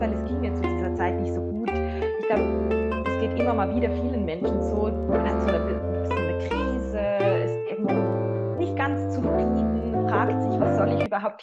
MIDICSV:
0, 0, Header, 1, 4, 480
1, 0, Start_track
1, 0, Key_signature, -1, "minor"
1, 0, Tempo, 689655
1, 1639, Time_signature, 4, 2, 24, 8
1, 7696, End_track
2, 0, Start_track
2, 0, Title_t, "Hollow-body jazz guitar"
2, 0, Program_c, 0, 26
2, 446, Note_on_c, 0, 65, 82
2, 1167, Note_on_c, 0, 67, 89
2, 1184, Note_off_c, 0, 65, 0
2, 1386, Note_off_c, 0, 67, 0
2, 1405, Note_on_c, 0, 69, 81
2, 1537, Note_off_c, 0, 69, 0
2, 1551, Note_on_c, 0, 69, 67
2, 1636, Note_off_c, 0, 69, 0
2, 1646, Note_on_c, 0, 67, 97
2, 1866, Note_off_c, 0, 67, 0
2, 1886, Note_on_c, 0, 69, 86
2, 2018, Note_off_c, 0, 69, 0
2, 2030, Note_on_c, 0, 72, 79
2, 2065, Note_off_c, 0, 72, 0
2, 2128, Note_on_c, 0, 72, 94
2, 2363, Note_off_c, 0, 72, 0
2, 2366, Note_on_c, 0, 74, 91
2, 3054, Note_off_c, 0, 74, 0
2, 3816, Note_on_c, 0, 74, 100
2, 4221, Note_off_c, 0, 74, 0
2, 4251, Note_on_c, 0, 71, 64
2, 4284, Note_off_c, 0, 71, 0
2, 4292, Note_on_c, 0, 72, 91
2, 4524, Note_off_c, 0, 72, 0
2, 4532, Note_on_c, 0, 72, 107
2, 4978, Note_off_c, 0, 72, 0
2, 5012, Note_on_c, 0, 69, 89
2, 5490, Note_off_c, 0, 69, 0
2, 5493, Note_on_c, 0, 67, 78
2, 6418, Note_off_c, 0, 67, 0
2, 7659, Note_on_c, 0, 74, 106
2, 7696, Note_off_c, 0, 74, 0
2, 7696, End_track
3, 0, Start_track
3, 0, Title_t, "Upright piano"
3, 0, Program_c, 1, 0
3, 0, Note_on_c, 1, 55, 76
3, 0, Note_on_c, 1, 60, 70
3, 0, Note_on_c, 1, 65, 70
3, 0, Note_on_c, 1, 69, 83
3, 1600, Note_off_c, 1, 55, 0
3, 1606, Note_off_c, 1, 60, 0
3, 1612, Note_off_c, 1, 65, 0
3, 1618, Note_off_c, 1, 69, 0
3, 1618, Note_on_c, 1, 55, 59
3, 1633, Note_on_c, 1, 60, 63
3, 1645, Note_on_c, 1, 65, 55
3, 1660, Note_on_c, 1, 69, 67
3, 3041, Note_off_c, 1, 55, 0
3, 3048, Note_off_c, 1, 60, 0
3, 3054, Note_off_c, 1, 65, 0
3, 3062, Note_off_c, 1, 69, 0
3, 3070, Note_on_c, 1, 55, 52
3, 3079, Note_on_c, 1, 60, 54
3, 3085, Note_on_c, 1, 65, 50
3, 3091, Note_on_c, 1, 69, 62
3, 3530, Note_off_c, 1, 55, 0
3, 3540, Note_on_c, 1, 55, 76
3, 3543, Note_off_c, 1, 60, 0
3, 3554, Note_on_c, 1, 60, 71
3, 3555, Note_off_c, 1, 65, 0
3, 3565, Note_off_c, 1, 69, 0
3, 3565, Note_on_c, 1, 65, 75
3, 3580, Note_on_c, 1, 69, 83
3, 5442, Note_off_c, 1, 55, 0
3, 5448, Note_off_c, 1, 60, 0
3, 5454, Note_off_c, 1, 65, 0
3, 5456, Note_on_c, 1, 55, 66
3, 5461, Note_off_c, 1, 69, 0
3, 5469, Note_on_c, 1, 60, 57
3, 5480, Note_on_c, 1, 65, 63
3, 5495, Note_on_c, 1, 68, 59
3, 5540, Note_on_c, 1, 69, 67
3, 5541, Note_off_c, 1, 68, 0
3, 6408, Note_off_c, 1, 55, 0
3, 6415, Note_off_c, 1, 60, 0
3, 6416, Note_on_c, 1, 52, 73
3, 6420, Note_off_c, 1, 65, 0
3, 6429, Note_on_c, 1, 57, 74
3, 6443, Note_on_c, 1, 62, 69
3, 6451, Note_off_c, 1, 69, 0
3, 6455, Note_on_c, 1, 64, 63
3, 6501, Note_on_c, 1, 66, 75
3, 6502, Note_off_c, 1, 64, 0
3, 6904, Note_off_c, 1, 57, 0
3, 6905, Note_off_c, 1, 66, 0
3, 6911, Note_off_c, 1, 62, 0
3, 6916, Note_on_c, 1, 66, 67
3, 6921, Note_on_c, 1, 57, 54
3, 7055, Note_off_c, 1, 66, 0
3, 7058, Note_off_c, 1, 57, 0
3, 7060, Note_on_c, 1, 69, 68
3, 7065, Note_on_c, 1, 60, 62
3, 7142, Note_off_c, 1, 69, 0
3, 7148, Note_off_c, 1, 60, 0
3, 7152, Note_on_c, 1, 69, 69
3, 7159, Note_on_c, 1, 60, 58
3, 7294, Note_off_c, 1, 69, 0
3, 7297, Note_off_c, 1, 60, 0
3, 7301, Note_on_c, 1, 66, 62
3, 7303, Note_on_c, 1, 57, 59
3, 7368, Note_off_c, 1, 52, 0
3, 7374, Note_on_c, 1, 50, 84
3, 7387, Note_on_c, 1, 55, 73
3, 7399, Note_on_c, 1, 60, 71
3, 7412, Note_on_c, 1, 65, 85
3, 7531, Note_off_c, 1, 57, 0
3, 7531, Note_off_c, 1, 66, 0
3, 7696, Note_off_c, 1, 50, 0
3, 7696, Note_off_c, 1, 55, 0
3, 7696, Note_off_c, 1, 60, 0
3, 7696, Note_off_c, 1, 65, 0
3, 7696, End_track
4, 0, Start_track
4, 0, Title_t, "Bass clarinet"
4, 0, Program_c, 2, 71
4, 0, Note_on_c, 2, 38, 89
4, 176, Note_off_c, 2, 38, 0
4, 198, Note_on_c, 2, 40, 90
4, 655, Note_off_c, 2, 40, 0
4, 678, Note_on_c, 2, 41, 78
4, 1045, Note_off_c, 2, 41, 0
4, 1066, Note_on_c, 2, 39, 44
4, 1103, Note_off_c, 2, 39, 0
4, 1157, Note_on_c, 2, 39, 83
4, 1446, Note_off_c, 2, 39, 0
4, 1638, Note_on_c, 2, 38, 99
4, 2095, Note_off_c, 2, 38, 0
4, 2119, Note_on_c, 2, 41, 87
4, 2575, Note_off_c, 2, 41, 0
4, 2597, Note_on_c, 2, 40, 93
4, 2964, Note_off_c, 2, 40, 0
4, 2985, Note_on_c, 2, 39, 44
4, 3023, Note_off_c, 2, 39, 0
4, 3081, Note_on_c, 2, 39, 90
4, 3536, Note_off_c, 2, 39, 0
4, 3561, Note_on_c, 2, 38, 105
4, 4016, Note_off_c, 2, 38, 0
4, 4039, Note_on_c, 2, 41, 91
4, 4495, Note_off_c, 2, 41, 0
4, 4519, Note_on_c, 2, 36, 83
4, 4885, Note_off_c, 2, 36, 0
4, 4907, Note_on_c, 2, 46, 48
4, 4944, Note_off_c, 2, 46, 0
4, 5001, Note_on_c, 2, 46, 91
4, 5288, Note_off_c, 2, 46, 0
4, 5480, Note_on_c, 2, 45, 91
4, 5935, Note_off_c, 2, 45, 0
4, 5960, Note_on_c, 2, 43, 90
4, 6440, Note_on_c, 2, 38, 105
4, 6451, Note_off_c, 2, 43, 0
4, 6896, Note_off_c, 2, 38, 0
4, 6919, Note_on_c, 2, 44, 95
4, 7375, Note_off_c, 2, 44, 0
4, 7397, Note_on_c, 2, 43, 104
4, 7696, Note_off_c, 2, 43, 0
4, 7696, End_track
0, 0, End_of_file